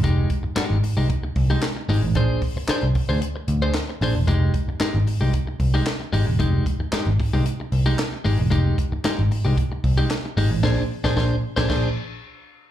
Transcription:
<<
  \new Staff \with { instrumentName = "Clean electric guitar" } { \time 4/4 \key f \dorian \tempo 4 = 113 <aes ees' g'>8 r8 <aes ees' g'>8 r16 <aes ees' g'>16 r8. <aes ees' g'>16 r8 <aes ees' g'>16 r16 | <d' aes' c''>8 r8 <d' aes' c''>16 r8 <d' aes' c''>16 r8. <d' aes' c''>16 r8 <d' aes' c''>16 r16 | <aes ees' g'>8 r8 <aes ees' g'>16 r8 <aes ees' g'>16 r8. <aes ees' g'>16 r8 <aes ees' g'>16 r16 | <aes ees' g'>8 r8 <aes ees' g'>16 r8 <aes ees' g'>16 r8. <aes ees' g'>16 r8 <aes ees' g'>16 r16 |
<aes ees' g'>8 r8 <aes ees' g'>16 r8 <aes ees' g'>16 r8. <aes ees' g'>16 r8 <aes ees' g'>16 r16 | <d' aes' c''>8 r16 <d' aes' c''>16 <d' aes' c''>8 r16 <d' aes' c''>16 <d' aes' c''>8 r4. | }
  \new Staff \with { instrumentName = "Picked electric bass" } { \clef bass \time 4/4 \key f \dorian f,,8 r8. aes,,16 r16 c,16 r8 c,8 r8 aes,,16 a,,16 | bes,,8 r8. c,16 r16 d,16 r8 d,8 r8 bes,,16 e,,16 | f,,8 r8. aes,,16 r16 c,16 r8 c,8 r8 aes,,16 e,,16 | f,,8 r8. aes,,16 r16 c,16 r8 c,8 r8 aes,,16 e,,16 |
f,,8 r8. aes,,16 r16 c,16 r8 c,8 r8 aes,,16 a,,16 | bes,,8 r16 bes,,16 bes,,8 r16 bes,,16 bes,,8 r4. | }
  \new DrumStaff \with { instrumentName = "Drums" } \drummode { \time 4/4 <hh bd>8 <hh bd>8 <hc hh sn>8 hho8 <hh bd>8 <hho bd>8 <hc hh sn>8 hho8 | <hh bd>8 <hho bd>8 <hc hh sn>8 <hho bd>8 hh8 hh8 <hc hh sn>8 hho8 | <hh bd>8 <hh bd>8 <hc hh sn>8 hho8 <hh bd>8 <hho bd>8 <hc hh sn>8 hho8 | <hh bd>8 <hh bd>8 <hc hh sn>8 <hho bd>8 hh8 hho8 <hc hh sn>8 hho8 |
<hh bd>8 <hh bd>8 <hc hh sn>8 hho8 <hh bd>8 <hho bd>8 <hc hh sn>8 hho8 | <cymc bd sn>8. <bd sn>16 <bd sn>8. <bd sn>16 <cymc bd sn>4 r4 | }
>>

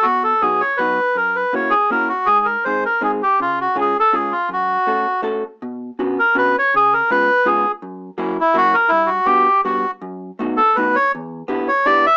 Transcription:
<<
  \new Staff \with { instrumentName = "Bandoneon" } { \time 3/4 \key fis \minor \tempo 4 = 162 fis'8 a'8 gis'8 cis''8 b'4 | ais'8 b'8 cis''8 gis'8 ais'8 fis'8 | gis'8 ais'8 bis'8 ais'8 gis'8 g'8 | eis'8 fis'8 gis'8 a'8 gis'8 eis'8 |
fis'2 r4 | \key b \minor r4. ais'8 b'8 cis''8 | gis'8 ais'8 b'4 gis'8. r16 | r4. e'8 fis'8 ais'8 |
e'8 fis'8 g'4 fis'8. r16 | r4. a'8 b'8 cis''8 | r4. cis''8 d''8 e''8 | }
  \new Staff \with { instrumentName = "Hollow-body jazz guitar" } { \time 3/4 \key fis \minor b,4 <fis b dis' fis'>8 r8 <fis b dis' fis'>8 r8 | fis,4 <ais cis' e' fis'>8 r8 <ais cis' e' fis'>8 r8 | gis,4 <gis bis dis' gis'>8 r8 <gis bis dis' gis'>8 r8 | cis4 <gis cis' eis' gis'>8 r8 <gis cis' eis' gis'>8 r8 |
fis,4 <a cis' fis' a'>8 r8 <a cis' fis' a'>8 r8 | \key b \minor b,4 <b cis' d' fis'>8 r8 <b cis' d' fis'>8 r8 | cis4 <gis b cis' eis'>8 r8 <gis b cis' eis'>8 r8 | fis,4 <fis ais cis' e'>8 r8 <fis ais cis' e'>8 r8 |
g,4 <g b d' fis'>8 r8 <g b d' fis'>8 r8 | fis,4 <a b dis' fis'>8 r8 <a b dis' fis'>8 r8 | e,4 <b d' e' g'>8 r8 <b d' e' g'>8 r8 | }
>>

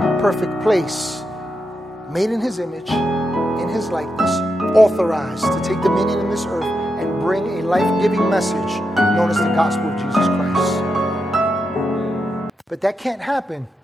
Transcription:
<<
  \new Staff \with { instrumentName = "Upright piano" } { \time 6/8 \key e \major \tempo 4. = 50 <fis' dis''>2~ <fis' dis''>8 r8 | <gis' gis''>8 <b' b''>4 <e'' e'''>8 <dis'' dis'''>4 | <cis'' cis'''>8 <b' b''>4 <gis' gis''>4. | <a' a''>8 <cis'' cis'''>4 <fis'' fis'''>8 <f'' f'''>4 |
<dis'' dis'''>8 <cis'' cis'''>8 <cis'' cis'''>8 <e'' e'''>4. | }
  \new Staff \with { instrumentName = "Upright piano" } { \clef bass \time 6/8 \key e \major <b,, dis fis dis'>2. | <e,, e,>8 <gis e'>4 fis,8 <fis a dis'>4 | <e,, e,>8 <gis b e'>4. <gis b e'>4 | <fis,, fis,>8 <fis a e'>4 aes,8 <f ces' f'>4 |
<fis,, fis,>8 <cis a fis'>4. <cis a fis'>4 | }
>>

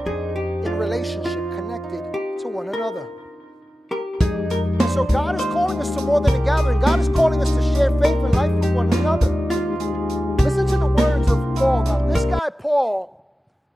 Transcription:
<<
  \new Staff \with { instrumentName = "Hollow-body jazz guitar" } { \time 7/8 \key f \dorian \tempo 4 = 102 aes'8 g'8 f'4 f'4. | g'4 bes'2 <g' bes'>8 | aes'8 bes'8 c''4 c''4. | bes'8 aes'8 g'2 bes'8 |
aes'8 g'8 f'4 f'4. | g'4 bes'2 bes'8 | }
  \new Staff \with { instrumentName = "Hammered dulcimer" } { \time 7/8 \key f \dorian ees'4 d'8 ees'8 f'4 ees'8 | r2. r8 | ees'4 d'8 ees'8 f'8 aes'4 | g'8 g'4 f'8 ees'8 d'8 c'8 |
ees'4 d'8 ees'8 f'8 aes'4 | g'8 g'4 f'8 e'8 d'8 c'8 | }
  \new Staff \with { instrumentName = "Tonewheel organ" } { \time 7/8 \key f \dorian r2. r8 | r2. r8 | <aes ees' g'>8 <aes ees' g'>4 <aes ees' g'>4 <aes ees' g'>16 <aes ees' g'>8. | r4 <bes d' ees'>8 <bes d' ees'>4~ <bes d' ees'>16 <bes d' ees'>8. |
<aes ees' g'>8 <aes ees' g'>4 <aes ees' g'>4 <aes ees' g'>16 <aes ees' g'>8. | r4 <bes d' e'>8 <bes d' e'>4~ <bes d' e'>16 <bes d' g'>8. | }
  \new Staff \with { instrumentName = "Upright bass" } { \clef bass \time 7/8 \key f \dorian f,2.~ f,8 | r2. r8 | f,4. ees,2 | c,4. c,2 |
f,4. ees,2 | c,4. c,2 | }
  \new DrumStaff \with { instrumentName = "Drums" } \drummode { \time 7/8 r4 r4 r4. | r4 r4 r4. | <hh bd>8 hh8 <hh sn>8 <hh bd>8 hh8 hh8 hh8 | <hh bd>8 hh8 <hh sn>8 <hh bd>8 hh8 hh8 hh8 |
<hh bd>8 hh8 <hh sn>8 <hh bd>8 <hh sn>8 hh8 hh8 | <hh bd>8 <hh sn>8 <hh sn>8 <hh bd>8 hh8 <hh sn>8 <hh bd>8 | }
>>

